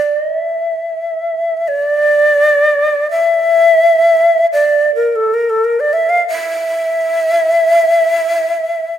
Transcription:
0.00 0.17 D5 medium
0.17 0.36 D#5 medium
0.36 1.57 E5 medium
1.57 1.70 E5 soft
1.68 1.80 C#5 medium
1.80 3.10 D5 medium
3.11 4.46 E5 medium
4.53 4.93 D5 medium
4.95 5.17 A#4 soft
5.16 5.35 A4 medium
5.34 5.51 A#4 medium
5.50 5.66 A4 medium
5.64 5.82 A#4 medium
5.80 5.95 D5 medium
5.93 6.11 E5 medium
6.09 6.27 F5 medium
6.28 8.98 E5 medium

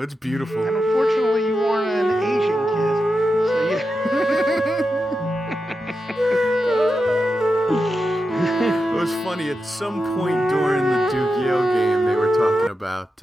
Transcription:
0.24 2.71 E3 soft
0.50 1.56 A4 medium
0.86 1.48 A3 soft
1.48 3.33 A3 soft
1.54 1.78 G#4 medium
1.78 1.86 G#4 soft
1.85 2.23 F#4 medium
2.10 4.57 A2 soft
2.22 3.01 G#4 medium
2.72 5.18 E3 soft
3.01 3.13 G#4 medium
3.13 3.49 A4 medium
3.33 3.95 A3 soft
3.48 3.72 B4 medium
3.70 3.79 D5 medium
3.78 5.48 C#5 medium
3.95 5.81 A3 soft
4.57 7.05 A2 soft
5.19 7.66 E3 soft
5.81 6.43 A3 soft
6.17 6.66 B4 medium
6.43 8.29 A3 soft
6.64 6.91 A4 medium
6.89 6.99 C#5 medium
6.97 7.42 B4 medium
7.05 9.53 A2 medium
7.41 7.71 A4 medium
7.67 10.15 E3 soft
7.67 7.82 G#4 medium
7.82 7.90 G#4 soft
7.89 8.32 F#4 medium
8.29 8.92 A3 soft
8.29 9.21 E4 medium
8.92 10.77 A3 soft
9.54 12.01 A2 soft
9.92 10.21 E4 medium
10.15 12.64 E3 soft
10.24 11.10 F#4 medium
10.77 11.40 A3 medium
11.08 11.44 G#4 medium
11.08 11.13 A4 medium
11.40 12.67 A3 soft
11.40 12.15 F#4 medium
12.02 12.67 A2 soft
12.14 12.61 A4 medium
12.61 12.67 E3 soft
12.61 12.67 A#4 medium

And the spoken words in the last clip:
It's beautiful. And unfortunately, you weren't an Asian kid. So, yeah. It was funny. At some point during the Duke Yale game, they were talking about.